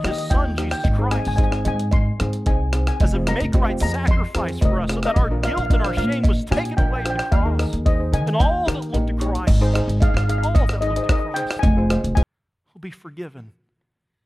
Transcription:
0.04 upright bass D#3, steel pan A#3 D#4 G4 D#5, cross-stick, closed hi-hat
0.11 steel pan D#5
0.18 steel pan D#5, closed hi-hat
0.30 upright bass D#2, steel pan A#3 D#4 F4 G5, kick, closed hi-hat, cowbell
0.58 steel pan A#3 D#4 G4, cross-stick, closed hi-hat
0.71 steel pan G5, cross-stick, closed hi-hat
0.84 upright bass G#1, kick, closed hi-hat, cowbell
0.98 steel pan C4 D#4 G#4
1.11 steel pan C4 D#4 G#4 G#5, cross-stick, closed hi-hat, cowbell
1.20 steel pan G#5
1.25 upright bass G#1, steel pan G#5, closed hi-hat
1.36 steel pan C4 D#4 G#4 G#5, kick, closed hi-hat, cowbell
1.44 steel pan G#5
1.51 steel pan C4 D#4 G#4 G#5, cross-stick
1.64 upright bass G#2, steel pan C4 D#4 G#4 G#5, closed hi-hat, cowbell
1.79 closed hi-hat
1.91 steel pan C6, kick, closed hi-hat, cowbell
2.19 upright bass G#2, steel pan C4 D#4 G#4, cross-stick, closed hi-hat
2.33 closed hi-hat
2.46 upright bass C2, steel pan C4 D#4 G#4 G#5, kick, closed hi-hat, cowbell
2.73 steel pan C4 D#4 G#4, cross-stick, closed hi-hat
2.87 steel pan G#5, cross-stick, closed hi-hat
3.00 upright bass F1, kick, closed hi-hat, cowbell
3.14 steel pan C4 F4 G#4
3.27 steel pan C4 F4 A#4 A#5, cross-stick, closed hi-hat, cowbell
3.40 upright bass F1, closed hi-hat
3.53 steel pan C4 F4 G4, kick, closed hi-hat, cowbell
3.68 steel pan C4 F4 G4
3.80 upright bass F2, steel pan C4 F4 G#4 A#5, closed hi-hat, cowbell
3.94 closed hi-hat
4.07 steel pan C6, kick, closed hi-hat, cowbell
4.35 upright bass F2, steel pan C4 F4 G#4, cross-stick, closed hi-hat
4.49 closed hi-hat
4.61 upright bass F1, steel pan C4 F4 A#4, kick, closed hi-hat, cowbell
4.65 steel pan D#5
4.89 steel pan C4 F4 G#4, cross-stick, closed hi-hat
5.03 steel pan D#5, cross-stick, closed hi-hat
5.16 upright bass A#1, kick, closed hi-hat, cowbell
5.31 steel pan D4 F4 A#4
5.43 steel pan D4 F4 A#4 F5, cross-stick, closed hi-hat, cowbell
5.52 steel pan F5
5.57 upright bass A#1, steel pan F5, closed hi-hat
5.66 steel pan F5
5.70 steel pan D4 F4 A#4 F5, kick, closed hi-hat, cowbell
5.82 steel pan D4 F4 C5 F5, cross-stick
5.97 upright bass A#2, steel pan D4 F4 A#4 F5, closed hi-hat
6.12 closed hi-hat
6.24 kick, closed hi-hat, cowbell
6.51 upright bass A#2, steel pan D4 F4 G4 G#5, cross-stick, closed hi-hat
6.65 closed hi-hat
6.77 upright bass A#1, steel pan D4 F4 A#4 G5, kick, closed hi-hat, cowbell
6.86 steel pan G5
6.96 steel pan G5
7.00 steel pan G5
7.05 steel pan D4 F4 C5, cross-stick, closed hi-hat
7.10 steel pan G5
7.17 steel pan G5, cross-stick, closed hi-hat
7.32 upright bass D#2, steel pan F5, kick, closed hi-hat, cowbell
7.45 steel pan D#4 G#4 A#4
7.58 steel pan D#4 G#4 A#4, cross-stick, closed hi-hat, cowbell
7.73 upright bass D#2, closed hi-hat
7.86 steel pan D#4 G#4 C5 D#5, kick, closed hi-hat, cowbell
7.99 steel pan D#4 G#4 C5
8.11 upright bass D#3, steel pan D#4 G#4 A#4 G#5, closed hi-hat, cowbell
8.27 closed hi-hat
8.40 upright bass D#2, steel pan G5, kick, closed hi-hat, cowbell
8.66 upright bass D#3, steel pan D#4 G4 A#4, cross-stick, closed hi-hat
8.82 closed hi-hat
8.93 upright bass A#1, steel pan D#4 G4 A#4, closed hi-hat, cowbell
9.21 steel pan D#4 G4 C#5, closed hi-hat
9.35 closed hi-hat
9.47 upright bass G#1, kick, closed hi-hat, crash, cowbell
9.61 steel pan D#4 G#4 C5
9.73 steel pan D#4 G#4 C5, cross-stick, closed hi-hat, cowbell
9.88 upright bass G#1, closed hi-hat
10.00 steel pan D#4 G#4 D#5 F5, kick, closed hi-hat, cowbell
10.09 steel pan F5
10.14 upright bass G#1, steel pan F5, cross-stick
10.24 steel pan F5
10.28 steel pan D#4 G#4 D#5 F5, closed hi-hat
10.38 steel pan F5
10.44 closed hi-hat
10.55 steel pan D#5, kick, closed hi-hat, cowbell
10.69 cross-stick
10.81 steel pan D#4 G#4 D#5, closed hi-hat, cowbell
10.87 steel pan D#5
10.96 steel pan D#4 G#4 C5 D#5, closed hi-hat
11.03 steel pan D#5
11.09 steel pan D#4 G#4 A#4 D#5, kick, cross-stick, closed hi-hat, cowbell
11.19 steel pan D#5
11.34 steel pan D#4 G#4 C5 G5, closed hi-hat
11.51 cross-stick, closed hi-hat
11.59 steel pan G#5, kick, cowbell
11.63 upright bass F1, closed hi-hat
11.77 steel pan F4 G#4 C5
11.90 steel pan F4 G#4 C5, cross-stick, closed hi-hat, cowbell
12.04 upright bass F1, closed hi-hat
12.15 steel pan F4 G#4 C5 G#5, kick, closed hi-hat, cowbell

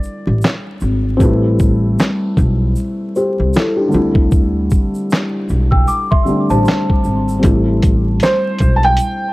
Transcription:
Already playing: felt piano D3 G3 A3 C4 E4 D5
0.03 shaker
0.27 upright bass A1
0.42 snare, clap, shaker
0.80 upright bass G#1, shaker
1.17 upright bass A1, felt piano G3 A3 C4, kick, shaker
1.22 felt piano E4 B4
1.59 kick, shaker
1.99 snare, clap, shaker
2.37 upright bass B1, kick, shaker
2.76 shaker
3.15 felt piano G4 C5, shaker
3.40 upright bass C2
3.54 felt piano E4 A4, snare, clap, shaker
3.76 felt piano D4 G4
3.88 felt piano D3 G3 A3
3.92 upright bass D2, felt piano C4 E4, shaker
4.15 kick
4.31 kick, shaker
4.70 kick, shaker
4.94 shaker
5.10 snare, clap, shaker
5.49 upright bass B1, shaker
5.71 celesta G5 E6, kick
5.88 celesta D6, shaker
6.11 celesta E5 C6, kick
6.25 felt piano D3 G3 A3 C4 D4, shaker
6.50 upright bass A1, celesta C5 A5, shaker
6.65 snare, shaker
6.69 clap
6.90 kick
7.04 upright bass G#1, shaker
7.28 shaker
7.39 felt piano G3 A3 C4, closed hi-hat
7.44 upright bass A1, felt piano E4, kick, shaker
7.83 kick, closed hi-hat, shaker
8.20 felt piano C5, snare, closed hi-hat, shaker
8.24 clap
8.58 upright bass B1, kick, closed hi-hat, shaker
8.76 felt piano A5
8.83 felt piano G5, closed hi-hat
8.97 closed hi-hat, shaker

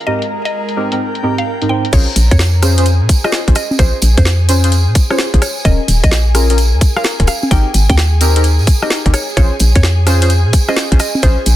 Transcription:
Already playing: analog synth pad G#3 F4 A#4 D#5, ambient pad A#4 A#5
0.07 synth stab G#2 C4 D#4 G4 A#4, synth pluck D#5
0.22 closed hi-hat
0.45 synth pluck D#5, closed hi-hat
0.69 closed hi-hat
0.76 synth stab G#2 C4 D#4 G4 A#4, analog synth pad G5
0.92 synth stab G#2 C4 D#4 G4 A#4, closed hi-hat
1.15 closed hi-hat
1.23 synth stab G#2 C4 D#4 G4 A#4
1.38 synth pluck F5, closed hi-hat
1.62 synth stab G#2 C4 D#4 G4 A#4, closed hi-hat
1.69 synth stab G#2 C4 D#4 G4 C5, synth pluck G5
1.85 closed hi-hat
1.93 fm bass A#1, synth stab C#4 F4 G#4 C5, ambient pad G#4 G#5, synth pluck C#5, kick, closed hi-hat, crash, tambourine
2.16 fm bass A#1, open hi-hat, tambourine
2.31 fm bass F2, synth pluck C#5, kick, closed hi-hat, tambourine
2.39 snare, tambourine
2.62 synth stab C#4 F4 G#4 C5, cross-stick, open hi-hat, tambourine
2.78 synth stab C#4 F4 G#4 C5, closed hi-hat, tambourine
2.86 closed hi-hat, tambourine
3.01 fm bass A#2
3.09 kick, open hi-hat, tambourine
3.24 synth stab C#4 F4 G#4 C5, synth pluck D#5, cross-stick, tambourine
3.32 snare, tambourine
3.48 fm bass A#1, synth stab C#4 F4 G#4 C5, kick, closed hi-hat
3.55 synth pluck D#5, cross-stick, open hi-hat, tambourine
3.71 tambourine, high conga
3.79 fm bass A#1, synth stab C#4 F4 G#4 C5, synth pluck C5, kick, closed hi-hat, tambourine
4.02 fm bass A#1, open hi-hat, tambourine
4.17 fm bass F2, synth pluck C5, kick, closed hi-hat, tambourine, high conga
4.25 snare, tambourine
4.49 synth stab C#4 F4 G#4 C5, open hi-hat, tambourine
4.64 synth stab C#4 F4 G#4 C5, closed hi-hat, tambourine
4.72 closed hi-hat, tambourine
4.87 fm bass A#2
4.95 kick, open hi-hat, tambourine
5.10 synth stab C#4 F4 G#4 C5, synth pluck C#5, cross-stick, tambourine
5.18 snare, tambourine
5.34 fm bass A#1, synth stab C#4 F4 G#4 C5, kick, closed hi-hat
5.42 synth pluck C#5, cross-stick, open hi-hat, tambourine
5.57 tambourine
5.65 fm bass D#1, synth stab C#4 F4 G#4 A#4, synth pluck D#5, kick, closed hi-hat
5.88 fm bass D#1, open hi-hat, tambourine
6.04 fm bass A#1, synth pluck D#5, kick, closed hi-hat, tambourine
6.11 snare, tambourine
6.35 synth stab C#4 F4 G#4 A#4, cross-stick, open hi-hat, tambourine
6.50 synth stab C#4 F4 G#4 A#4, closed hi-hat, tambourine
6.58 closed hi-hat, tambourine
6.73 fm bass D#2
6.81 kick, open hi-hat, tambourine
6.97 synth stab C#4 F4 G#4 A#4, synth pluck F5, cross-stick, tambourine
7.04 snare, tambourine
7.20 fm bass D#1, synth stab C#4 F4 G#4 A#4, kick, closed hi-hat
7.27 synth pluck F5, cross-stick, open hi-hat, tambourine
7.43 tambourine, high conga
7.51 fm bass G#1, synth stab C4 D#4 G4 A#4, synth pluck G5, kick, closed hi-hat, tambourine
7.74 fm bass G#1, open hi-hat, tambourine
7.89 fm bass D#2, synth pluck G5, kick, closed hi-hat, high conga
7.98 snare, tambourine
8.21 synth stab C4 D#4 G4 A#4, open hi-hat, tambourine
8.36 synth stab C4 D#4 G4 A#4, closed hi-hat, tambourine
8.44 closed hi-hat, tambourine
8.59 fm bass G#2, tambourine
8.67 kick, open hi-hat, tambourine
8.82 synth stab C4 D#4 G4 A#4, synth pluck D#5, cross-stick, tambourine
8.90 snare, tambourine
9.06 fm bass G#1, synth stab C4 D#4 G4 A#4, kick, closed hi-hat
9.14 synth pluck C#5, cross-stick, open hi-hat, tambourine
9.29 tambourine
9.37 fm bass A#1, synth stab C#4 F4 G#4 C5, synth pluck C#5, kick, closed hi-hat, tambourine
9.60 fm bass A#1, open hi-hat, tambourine
9.75 fm bass F2, synth pluck C#5, kick, closed hi-hat
9.83 snare, tambourine
10.07 synth stab C#4 F4 G#4 C5, cross-stick, open hi-hat, tambourine
10.22 synth stab C#4 F4 G#4 C5, closed hi-hat, tambourine
10.30 closed hi-hat, tambourine
10.45 fm bass A#2
10.53 kick, open hi-hat, tambourine
10.68 synth stab C#4 F4 G#4 C5, synth pluck D#5, cross-stick, tambourine
10.76 snare, tambourine
10.92 fm bass A#1, synth stab C#4 F4 G#4 C5, kick, closed hi-hat
10.99 synth pluck D#5, cross-stick, open hi-hat, tambourine
11.15 tambourine, high conga
11.22 fm bass A#1, synth stab C#4 F4 G#4 C5, synth pluck C5, kick, closed hi-hat, tambourine
11.46 fm bass A#1, open hi-hat, tambourine

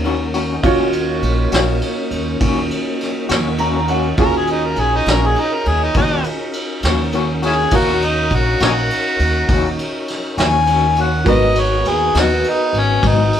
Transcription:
Already playing: upright bass D#2, tonewheel organ C#4 A#4, horn section C#4 D#4, upright piano F4 F#4
0.04 clean electric guitar D#3 A#3 C#4 F#4, ride
0.34 clean electric guitar A#3 C#4 F#4, ride
0.63 upright bass D#2, clean electric guitar D#3 A#3 C#4 F#4, tonewheel organ A#3 C#4, upright piano F4 F#4 C#5, kick, ride
0.93 ride
1.22 upright bass A#1, ride
1.52 upright bass A#1, clean electric guitar A#3 C#4 F#4, snare, ride
1.82 ride
2.11 upright bass D#2, ride
2.40 upright bass D#2, clean electric guitar D#3 A#3 C#4 F#4, kick, ride
2.71 ride
3.00 snare, ride
3.29 upright bass D#2, clean electric guitar A#3 C#4 F#4, snare, ride
3.58 clean electric guitar D#3 A#3 C#4 F#4, upright piano A#5, ride
3.88 clean electric guitar A#3 C#4 F#4, upright piano F#5, ride
4.17 upright bass D#2, clean electric guitar D#3 A#3 C#4 F#4, tonewheel organ C#4 A#4, upright piano F4 F#4 G#4, kick, ride
4.22 harmonica A#4
4.37 harmonica G#4
4.47 ride
4.51 harmonica D#4
4.66 harmonica A#4
4.76 upright bass A#1, ride
4.81 harmonica G#4
4.96 harmonica D#4
5.06 upright bass A#1, clean electric guitar A#3 C#4 F#4, snare, ride
5.10 harmonica A#4
5.26 harmonica G#4
5.36 ride
5.40 harmonica D#4
5.55 harmonica A#4
5.65 upright bass D#2, harmonica G#4, ride
5.83 harmonica D#4
5.94 upright bass D#2, clean electric guitar D#3 A#3 C#4 F#4, harmonica D#4, kick, ride
6.24 ride
6.53 ride
6.83 upright bass D#2, clean electric guitar A#3 C#4 F#4, snare, ride
7.12 clean electric guitar D#3 A#3 C#4 F#4, ride
7.42 clean electric guitar A#3 C#4 F#4, harmonica C#4 E4 G#4, ride
7.71 upright bass D#2, clean electric guitar D#3 A#3 C#4 F#4, upright piano F#4 A#4 F5, tonewheel organ A#4 C#5, kick, ride
7.76 harmonica F#4
8.02 harmonica D#4, ride
8.31 upright bass A#1, harmonica F#4, kick, ride
8.60 upright bass A#1, clean electric guitar A#3 C#4 F#4, harmonica C#4 D#4 F#4, snare, ride
8.90 ride
9.19 upright bass D#2, ride
9.48 upright bass D#2, clean electric guitar D#3 A#3 C#4 F#4, kick, ride
9.79 ride
10.08 snare, ride
10.38 upright bass D#2, clean electric guitar A#3 C#4 F#4, harmonica C#5 E5 G#5, snare, ride
10.67 clean electric guitar D#3 A#3 C#4 F#4, ride
10.96 clean electric guitar A#3 C#4 F#4, ride
11.01 harmonica F#5
11.25 upright bass G#1, clean electric guitar G#2 F#3 B3 D#4, horn section B3 G#4, tonewheel organ B3 D#4 F#4, upright piano F#4 A#4 B4, kick, ride
11.29 harmonica D#5
11.55 ride
11.59 harmonica C#5
11.85 upright bass D#2, harmonica G#4, ride
12.15 upright bass D#2, clean electric guitar F#3 B3 D#4, harmonica F#4, snare, ride
12.44 ride
12.49 harmonica D#4
12.73 upright bass G#1, ride
12.79 harmonica C#4
13.02 upright bass G#1, clean electric guitar G#2 F#3 B3 D#4, kick, ride
13.07 harmonica D#4
13.33 ride

